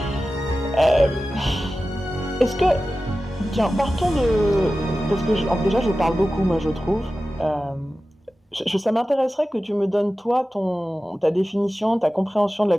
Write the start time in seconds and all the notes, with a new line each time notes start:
Already playing: C#2 C#3 G#3 C#4 F4 C#5 F5 F6
0.00 C#4 G#4, taiko
0.15 A#4 A#5 A#6, taiko low-mid
0.32 C#3 F3 C#4
0.48 C#2 C#3 C#4 G#4
0.81 G#4 G#5 G#6, taiko low-mid
0.97 C#3 C#4 G#4, taiko
1.29 C#3 F3 C#4
1.44 F#1 F#2 C#3 A#3 C#4 F#4 A#4 F#5 F#6, taiko, cymbal swell
1.48 A#3 C#4
1.61 F#2 A#3 F#4
1.77 F#1 F#2 F#3 C#4, taiko low-mid
1.94 F#2 A#3 F#4
2.10 F#1 F#2 C#4
2.42 F#1 F#2 A#3
2.59 F#2, taiko
2.75 D#4, taiko low-mid
2.91 F#2
3.07 F#1 F#2 C#4
3.24 taiko rim
3.40 D#4, taiko high
3.55 F#2, taiko high
3.72 C#4, taiko high
3.87 F#2, taiko low
4.03 D#1 D#2 F#3 A#3 D#4 F#4 A#4 D#5 D#6, impact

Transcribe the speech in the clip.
Euh, Est-ce que. Tiens, partons de. Parce que je- déjà, je parle beaucoup, moi, je trouve. Euh, je- ça m'intéresserait que tu me donnes, toi, ton, ta définition, ta compréhension de la